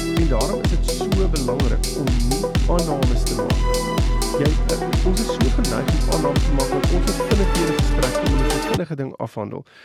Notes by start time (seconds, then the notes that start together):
Already playing: E3 B3 E4 F#4 G4 E5, riser
0.05 E1
0.17 E4, kick, snare
0.29 E1
0.41 E1 G4, open hi-hat
0.53 E1 B4
0.64 kick, snare
0.77 E1
0.88 D1 E4 B4 E5, open hi-hat
1.01 E1 F#4
1.12 E4, kick, snare
1.24 E1 E4
1.36 E1, open hi-hat
1.48 E1 B4
1.60 E4, kick, snare
1.72 E1
1.84 E1, open hi-hat
1.96 E1
2.07 E4, kick, snare
2.20 E1, open hi-hat
2.31 E1 G4, open hi-hat
2.43 E1 B4
2.55 kick, snare
2.67 E1
2.79 D1 E4 B4 E5, open hi-hat
2.91 E1 E4 F#4 B4 E5
3.03 E4, kick, snare
3.15 E1 E4
3.26 E1, open hi-hat
3.39 E1 B4
3.50 E4 B4 B5, kick, snare
3.62 E1
3.74 E1, open hi-hat
3.86 E1
3.98 E4, kick, snare
4.10 E1
4.22 E1 G4, open hi-hat
4.34 E1 B4
4.45 kick, snare
4.58 E1
4.69 D1 E4 B4 E5, open hi-hat
4.81 E1 F#4
4.93 E4, kick, snare
5.05 E1 E4
5.17 E1, open hi-hat
5.29 E1 B4
5.41 E4, kick, snare
5.53 E1
5.64 E1, open hi-hat
5.77 E1
5.88 E4, kick, snare
6.01 E1, open hi-hat
6.12 E1 G4, open hi-hat
6.24 E1 B4
6.36 kick, snare
6.48 E1
6.60 D1 B4, open hi-hat
6.72 E1 F#4
6.84 E4, kick, snare
6.96 E1 E4
7.07 E1 E4 B4 E5, open hi-hat
7.20 E1 B4
7.31 G3 D4 G4 A4 B4 A5, kick, snare, closed hi-hat
7.43 E1, closed hi-hat
7.55 E1, snare, open hi-hat
7.67 E1, closed hi-hat
7.79 G4, kick, snare, closed hi-hat
7.91 E1, closed hi-hat
8.03 E1 B4, snare, open hi-hat
8.15 E1 D5, closed hi-hat
8.26 G4 A4 A5, kick, snare, closed hi-hat
8.39 E1, closed hi-hat
8.50 D1 G4 D5 G5, snare, open hi-hat
8.62 E1, closed hi-hat
8.74 G4, kick, snare, closed hi-hat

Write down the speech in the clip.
En daarom is dit so belangrik om nie aannames te maak nie. Jy uh, ons is so geneig om aannames te maak want ons wil vinnig deur 'n gesprek kom en ons wil vinnige ding afhandel.